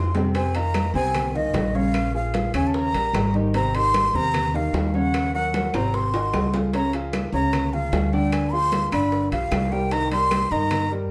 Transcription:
Already playing: upright bass F2, flute C6
0.15 grand piano C3 C4 C5, low bongo, high conga, low timbale
0.35 grand piano C3 C4 C5, flute G#5, high bongo, high timbale
0.55 grand piano D#3 D#4 F4, flute A#5, high conga, high timbale
0.74 high bongo, high conga, high timbale, low timbale, claves
0.94 upright bass C2, grand piano C3 C4 C5, flute G#5, high conga
1.14 high bongo, high conga, low conga, high timbale, claves
1.34 grand piano D#3 D#4 F4, flute D#5, high conga, low conga
1.53 upright bass A#1, high bongo, low bongo, high conga, high timbale, low timbale
1.74 grand piano C#3 C#4 C#5, flute F5, high conga
1.94 high bongo, high conga, high timbale, claves
2.14 grand piano F3 F4 G#4, flute F5, high bongo, high conga
2.34 grand piano F3 F4 G#4, high bongo, high conga, high timbale, low timbale
2.54 upright bass D#2, grand piano C#3 C#4 C#5, flute G#5, high timbale, claves
2.67 flute A5
2.74 flute A#5, high bongo, high conga
2.93 upright bass A#1, grand piano G3 G4 A#4, high bongo, high conga, high timbale
3.13 upright bass G#1, high bongo, low bongo, high conga, high timbale, low timbale, claves
3.34 grand piano D#3 D#4 G4, high bongo, high conga
3.54 grand piano C3 C4 C5, flute A#5, high bongo, high timbale
3.74 grand piano D#3 D#4 G4, flute C6, high conga, high timbale
3.94 high bongo, high conga, high timbale, low timbale, claves
4.14 upright bass D#2, grand piano C3 C4 C5, flute A#5, high conga
4.34 high bongo, high conga, low conga, high timbale, claves
4.54 grand piano D#3 D#4 G4, flute F5, high conga, low conga
4.73 upright bass D#2, high bongo, low bongo, high conga, high timbale, low timbale
4.87 flute F5
4.94 grand piano C#3 C#4 C#5, flute F#5, high conga
5.14 high bongo, high timbale, claves
5.34 grand piano F#3 F#4 A#4, flute F#5, high bongo, high conga
5.54 grand piano F#3 F#4 A#4, high bongo, high conga, high timbale, low timbale
5.74 upright bass G#1, grand piano C3 C4 C5, flute A#5, high conga, high timbale, claves
5.94 flute C6, high bongo, high conga
6.14 grand piano D#3 D#4 F#4, high bongo, high conga, high timbale
6.33 upright bass C#2, high bongo, low bongo, high conga, low timbale, claves
6.54 grand piano F3 F4 G#4, high bongo, high conga, low timbale
6.73 grand piano C#3 C#4 C#5, flute A#5, high bongo, high conga, high timbale
6.93 grand piano F3 F4 G#4, high timbale
7.13 high bongo, high conga, high timbale, low timbale, claves
7.32 upright bass C#2, grand piano C#3 C#4 C#5, flute A#5, high conga
7.53 high bongo, high conga, low conga, high timbale, claves
7.73 grand piano F3 F4 G#4, flute F5, high conga, low conga
7.92 upright bass D2, high bongo, low bongo, high conga, high timbale, low timbale
8.13 grand piano D3 D4 D5, flute G5, high conga
8.32 flute G#5, high bongo, high conga, high timbale, claves
8.52 grand piano F3 F4 G#4, flute C6, high bongo, high conga
8.72 grand piano F3 F4 G#4, high bongo, high conga, high timbale, low timbale
8.92 upright bass G1, grand piano D3 D4 D5, flute B5, high timbale, claves
9.12 high bongo, high conga
9.31 upright bass B1, grand piano F3 F4 G4, flute F5, high bongo, high conga, high timbale
9.51 upright bass C2, high bongo, low bongo, high conga, high timbale, low timbale, claves
9.72 grand piano G3 G4 A#4, flute G5, high bongo
9.91 grand piano D#3 D#4 D#5, flute A#5, high bongo, high timbale
10.11 grand piano G3 G4 A#4, flute C6, high conga, high timbale
10.31 high bongo, high conga, high timbale, low timbale, claves
10.51 upright bass G2, grand piano D#3 D#4 D#5, flute A#5, high conga
10.71 high bongo, high conga, low conga, high timbale, claves
10.91 grand piano G3 G4 A#4, high conga

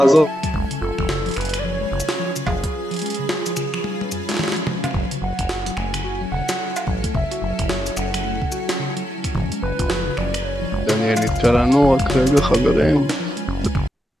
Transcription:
Already playing: ambient pad F#3 C#4 E4 A4 G#5, soft synth lead E5
0.16 closed hi-hat
0.26 soft synth lead A5
0.43 tine electric piano F#3, finger snap, kick, closed hi-hat
0.54 acid bass F#1, ambient pad F#3 C#4 F4 B4, tine electric piano G#3, kick
0.71 tine electric piano C#3, closed hi-hat
0.81 acid bass F#1, tine electric piano F4, soft synth lead A4
0.98 acid bass F#1, tine electric piano F3, finger snap, kick
1.09 tine electric piano C#3, snare
1.26 tine electric piano F3, closed hi-hat
1.29 closed hi-hat
1.31 closed hi-hat
1.34 finger snap, closed hi-hat
1.36 acid bass F#1, soft synth lead B4, closed hi-hat
1.41 closed hi-hat
1.45 closed hi-hat
1.49 closed hi-hat
1.54 finger snap, closed hi-hat
1.59 soft synth lead D5
1.64 tine electric piano F3, soft synth lead C#5
1.92 acid bass F#1, tine electric piano C#3
2.00 shaker
2.09 tine electric piano F4, finger snap, snare
2.19 tine electric piano F3, soft synth lead C#5
2.36 tine electric piano C#3, closed hi-hat, shaker
2.47 acid bass F#1, tine electric piano F3, soft synth lead G#4, kick, cowbell
2.64 kick, closed hi-hat
2.91 tine electric piano F3, closed hi-hat
2.94 closed hi-hat
2.96 closed hi-hat
2.99 closed hi-hat
3.02 tine electric piano G#3, closed hi-hat
3.06 closed hi-hat
3.10 closed hi-hat
3.14 closed hi-hat
3.19 tine electric piano C#3
3.29 tine electric piano F4, snare
3.46 tine electric piano F3, closed hi-hat, shaker
3.57 tine electric piano C#3, finger snap, shaker
3.74 tine electric piano F3, finger snap
3.84 high tom
4.01 high tom
4.12 tine electric piano F2, closed hi-hat, shaker
4.29 tine electric piano G#3, snare, closed hi-hat
4.31 snare
4.34 snare
4.37 snare
4.39 tine electric piano G#3, snare, mid tom
4.44 snare
4.48 snare
4.52 snare
4.56 tine electric piano F3, closed hi-hat
4.67 tine electric piano F3, mid tom
4.84 tine electric piano C#4, finger snap, closed hi-hat, mid tom, cowbell
4.91 finger snap
4.94 acid bass F#1, tine electric piano F#3, ambient pad E4 A4 G#5, finger snap, kick
5.00 finger snap
5.03 finger snap
5.11 tine electric piano C#3, closed hi-hat
5.22 acid bass F#1, tine electric piano F#3, soft synth lead F#5
5.39 acid bass F#1, finger snap, kick, closed hi-hat
5.49 snare
5.66 tine electric piano F#3, closed hi-hat
5.77 acid bass F#1, tine electric piano A3, soft synth lead G#5, finger snap
5.94 tine electric piano C#3, finger snap, closed hi-hat
6.04 tine electric piano F#4, soft synth lead G#5
6.22 tine electric piano F#3
6.32 acid bass E1, tine electric piano C#3, soft synth lead F#5
6.49 tine electric piano F#3, finger snap, snare, closed hi-hat, shaker
6.76 closed hi-hat, cowbell, shaker
6.87 acid bass A1, tine electric piano F#3, kick
7.04 tine electric piano A3, kick, closed hi-hat
7.14 acid bass F#1, tine electric piano C#3, soft synth lead E5, kick
7.31 tine electric piano F#4, closed hi-hat
7.42 acid bass F#1, tine electric piano F#3
7.59 acid bass F#1, tine electric piano C#3, finger snap, kick, closed hi-hat
7.69 tine electric piano F#3, soft synth lead C#5, snare
7.87 closed hi-hat, shaker
7.97 acid bass F#1, soft synth lead F#5, finger snap, shaker
8.14 tine electric piano F#3, finger snap, closed hi-hat
8.25 tine electric piano A3
8.42 tine electric piano C#3, kick
8.52 tine electric piano F#4, shaker
8.69 tine electric piano F#3, snare, closed hi-hat
8.80 tine electric piano C#3
8.97 tine electric piano F#3, closed hi-hat
9.24 finger snap, kick, closed hi-hat
9.35 acid bass F#1, tine electric piano F3, ambient pad F4 B4, kick
9.38 kick
9.40 kick
9.43 kick
9.49 tine electric piano G#3, kick, closed hi-hat
9.62 acid bass F#1, tine electric piano C#3, soft synth lead B4
9.79 acid bass F#1, tine electric piano F4, kick, closed hi-hat
9.90 tine electric piano F3, finger snap, snare
10.07 tine electric piano C#3
10.17 acid bass F#1, tine electric piano F3, soft synth lead D5, finger snap
10.34 finger snap, closed hi-hat
10.45 soft synth lead C#5
10.62 tine electric piano F3
10.72 acid bass F#1, tine electric piano G#3
10.89 tine electric piano C#3, finger snap, snare, closed hi-hat, shaker
11.00 tine electric piano F4, soft synth lead F5
11.17 tine electric piano F3, closed hi-hat, cowbell, shaker
11.22 shaker
11.27 acid bass F#1, tine electric piano C#3, kick, shaker
11.36 shaker
11.44 tine electric piano F3, kick, closed hi-hat
11.55 acid bass F#1, soft synth lead F5, kick
11.72 closed hi-hat
11.82 acid bass F#1, tine electric piano F3
11.99 acid bass F#1, tine electric piano G#3, finger snap, kick, closed hi-hat
12.10 tine electric piano C#3, soft synth lead C#5, snare
12.27 tine electric piano F4, closed hi-hat, shaker
12.37 acid bass F#1, tine electric piano F3, finger snap, shaker
12.54 tine electric piano C#3, finger snap, closed hi-hat
12.65 tine electric piano F3
12.82 kick
12.92 tine electric piano F4
13.09 tine electric piano C#4, snare, closed hi-hat
13.20 tine electric piano F3
13.37 tine electric piano G#3, closed hi-hat
13.47 acid bass F#1, tine electric piano C#4
13.65 tine electric piano G#3, kick, closed hi-hat
13.75 acid bass F#1, tine electric piano C#3, ambient pad F#3 C#4 E4 A4, finger snap, kick

